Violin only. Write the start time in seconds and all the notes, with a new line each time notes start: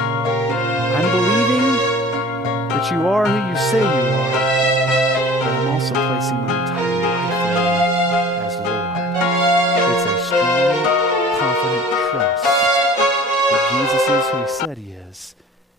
0.25 G4
0.50 F4
1.05 A#4
1.58 A#4
3.56 G4
3.81 G4
4.35 C5
4.89 C5
5.16 G#4
5.42 G4
6.77 F4
7.30 G#4
7.55 C5
9.15 C#5
9.23 C#5
9.77 A#4
10.07 A#4
10.32 F4
10.74 F#4
11.17 F4
11.42 F#4
12.46 C#5
12.99 G#4
13.26 G#4
13.83 G4